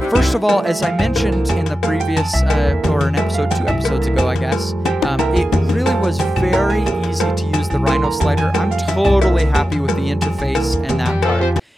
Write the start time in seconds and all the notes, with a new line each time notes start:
0.00 G3 G4
0.15 C2 D3 E3 C4 E4 G4, cowbell, low conga, high timbale, claves, maracas
0.48 F3 G3 A3 D5, cowbell, high conga, low agogo, claves, maracas
0.66 E5, high conga
0.82 F5, cowbell, high conga, low timbale, low agogo, maracas
0.99 C2 C5, high conga, low conga, low agogo, claves, maracas
1.15 D3 E3 A#3, cowbell, high conga, low conga, maracas
1.32 high conga, low agogo
1.49 F2, cowbell, high conga, low timbale, low agogo, claves, maracas
1.66 cowbell, maracas
1.83 F3 G3 A3 F5, cowbell, high conga, low agogo, maracas
2.00 G5, high conga, maracas
2.17 A5, cowbell, high conga, low timbale, low agogo, claves, maracas
2.33 C2 E5, high conga, low agogo, maracas
2.50 D3 E3 A#3, cowbell, high conga, low agogo, claves, maracas
2.67 E2, high conga
2.84 F2, cowbell, high conga, low timbale, low agogo, maracas
3.01 cowbell, high conga, low agogo, maracas
3.17 F3 G3 A3 E5, cowbell, low agogo, claves, maracas
3.34 F5, high conga
3.51 G5, cowbell, high conga, low timbale, low agogo, maracas
3.67 C2 E5, high conga, low conga, low agogo, claves, maracas
3.84 D3 E3 A#3, cowbell, high conga, maracas
4.01 high conga, low agogo
4.18 F2, cowbell, high conga, low timbale, low agogo, claves, maracas
4.35 cowbell, high conga, maracas
4.51 F3 G3 A3, cowbell, low agogo, maracas
4.69 high conga
4.85 G4 C5 G5, cowbell, high bongo, high conga, low timbale, low agogo, claves, maracas
5.02 C2, low bongo, high conga, low agogo, maracas
5.18 D3 E3 A#3 A#4 E5 G5 A#5, cowbell, low bongo, high conga, low agogo, claves, maracas
5.35 E2 G#4 G#5, high conga, maracas
5.52 F2, cowbell, low bongo, high conga, low timbale, low agogo, maracas
5.69 cowbell, low bongo, high conga, low agogo, maracas
5.85 F3 G3 A3 A4 C5 F5 A5, cowbell, high conga, low agogo, claves, maracas
6.02 high conga, maracas
6.19 G4 C5 G5, cowbell, high conga, low timbale, low agogo, maracas
6.36 C2, high conga, low conga, low agogo, claves, maracas
6.52 D3 E3 A#3 A#4 E5 G5 A#5, cowbell, high conga, low conga, maracas
6.70 G#4 G#5, high conga, low agogo
6.86 F2, cowbell, high conga, low timbale, low agogo, claves, maracas
7.03 cowbell, maracas
7.20 F3 G3 A3 A4 C5 F5 A5, cowbell, high conga, low agogo, maracas
7.37 high conga, maracas
7.53 cowbell, high conga, low timbale, low agogo, claves, maracas
7.70 C2, high conga, low agogo, maracas
7.86 D3 E3 A#3 C6, cowbell, high conga, low agogo, claves, maracas
8.04 E2 A#5, high conga
8.20 F2 A5, cowbell, high conga, low timbale, low agogo, maracas
8.37 G#5, cowbell, high conga, low agogo, maracas
8.54 F3 G3 A3 G5, cowbell, high conga, low agogo, claves, maracas
8.71 F5, high conga, maracas
8.88 E5, cowbell, high conga, low timbale, low agogo, maracas
9.05 C2 D5, high conga, low conga, low agogo, claves, maracas
9.21 D3 E3 A#3 E5, cowbell, high conga, maracas
9.38 high conga, low agogo, maracas
9.55 F2, cowbell, high conga, low timbale, low agogo, claves, maracas
9.72 cowbell, high conga, maracas
9.88 F3 G3 A3, cowbell, low agogo, maracas
10.06 high conga
10.22 cowbell, high conga, low timbale, low agogo, claves, maracas
10.38 C2, high conga, low agogo, maracas
10.55 D3 E3 A#3, cowbell, high conga, low agogo, claves, maracas
10.72 E2, high conga, maracas
10.89 F2, cowbell, high conga, low timbale, low agogo, maracas
11.06 G3 G4, cowbell, high conga, low agogo, maracas
11.22 F3 A3 A4, cowbell, high conga, low agogo, claves
11.40 F3 C4 F4 G4 C5, high conga
11.56 cowbell, high conga, low timbale, low agogo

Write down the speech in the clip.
first of all, as I mentioned in the previous, uh, or an episode two episodes ago, I guess, um, it really was very easy to use the Rhino slider. I'm totally happy with the interface and that part.